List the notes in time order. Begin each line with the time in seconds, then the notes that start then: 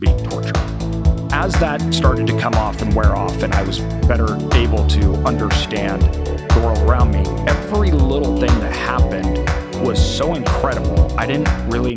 0.06 A1 C#3 E3 A3 E4 A4, kick, closed hi-hat
0.18 closed hi-hat
0.31 A1, closed hi-hat
0.43 closed hi-hat
0.55 A1, kick, clap, closed hi-hat
0.68 closed hi-hat
0.80 A1, closed hi-hat
0.93 closed hi-hat
1.05 A1, kick, closed hi-hat
1.18 closed hi-hat
1.30 A1, closed hi-hat
1.42 closed hi-hat
1.55 A1, kick, clap, closed hi-hat
1.67 closed hi-hat
1.79 E2, closed hi-hat
1.92 closed hi-hat
2.04 A2, kick, closed hi-hat
2.17 closed hi-hat
2.29 A2, closed hi-hat
2.41 closed hi-hat
2.54 A1, kick, clap, closed hi-hat
2.66 closed hi-hat
2.79 A1, closed hi-hat
2.91 kick, closed hi-hat
3.03 A1, kick, closed hi-hat
3.16 closed hi-hat
3.28 A1, closed hi-hat
3.41 closed hi-hat
3.53 A1, kick, clap, closed hi-hat
3.66 closed hi-hat
3.78 A1, closed hi-hat
3.90 closed hi-hat
4.03 D2 D3 F#3 A3 F#4, kick, closed hi-hat
4.15 closed hi-hat
4.27 D2, closed hi-hat
4.40 closed hi-hat
4.52 D2, kick, clap, closed hi-hat
4.65 closed hi-hat
4.77 D2, closed hi-hat
4.90 closed hi-hat
5.02 D2, kick, closed hi-hat
5.14 closed hi-hat
5.27 D2, closed hi-hat
5.39 closed hi-hat
5.51 D2, kick, clap, closed hi-hat
5.64 closed hi-hat
5.76 A1, closed hi-hat
5.88 closed hi-hat
6.01 D1, kick, closed hi-hat
6.13 closed hi-hat
6.26 D1, closed hi-hat
6.38 closed hi-hat
6.50 D2, kick, clap, closed hi-hat
6.63 closed hi-hat
6.75 D2, closed hi-hat
6.88 kick, closed hi-hat
7.00 D2, kick, closed hi-hat
7.13 closed hi-hat
7.25 A1, closed hi-hat
7.37 closed hi-hat
7.50 D2, kick, clap, closed hi-hat
7.62 closed hi-hat
7.75 D2, closed hi-hat
7.87 closed hi-hat
7.99 B1 B3 F#4 B4, kick, closed hi-hat
8.12 closed hi-hat
8.24 B1, closed hi-hat
8.36 closed hi-hat
8.49 B1, kick, clap, closed hi-hat
8.61 closed hi-hat
8.74 B1, closed hi-hat
8.86 closed hi-hat
8.98 B1, kick, closed hi-hat
9.11 closed hi-hat
9.23 B1, closed hi-hat
9.36 closed hi-hat
9.48 B1, kick, clap, closed hi-hat
9.61 closed hi-hat
9.73 F#1, closed hi-hat
9.85 closed hi-hat
9.98 F#1, kick, closed hi-hat
10.10 closed hi-hat
10.22 F#1, closed hi-hat
10.35 closed hi-hat
10.47 B1, kick, clap, closed hi-hat
10.60 closed hi-hat
10.72 B1, closed hi-hat
10.84 kick, closed hi-hat
10.97 B1, kick, closed hi-hat
11.09 closed hi-hat
11.22 B1, closed hi-hat
11.34 closed hi-hat
11.46 B1, kick, clap, closed hi-hat
11.59 closed hi-hat
11.71 B1, closed hi-hat
11.84 closed hi-hat